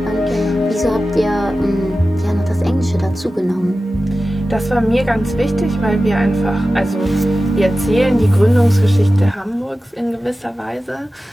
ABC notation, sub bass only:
X:1
M:4/4
L:1/16
Q:"Swing 16ths" 1/4=77
K:Gphr
V:1 name="Sub bass" clef=bass
F,,,3 z F,,,4 F,,,2 F,,6 | z4 G,,,6- G,,, G,,,4- G,,,- | G,,,3 z G,,,4 G,,,2 G,,6 |]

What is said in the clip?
Ähm, genau. Wieso habt ihr ähm, ja noch das Englische dazu genommen? Das war mir ganz wichtig, weil wir einfach, also wir erzählen die Gründungsgeschichte Hamburgs in gewisser Weise.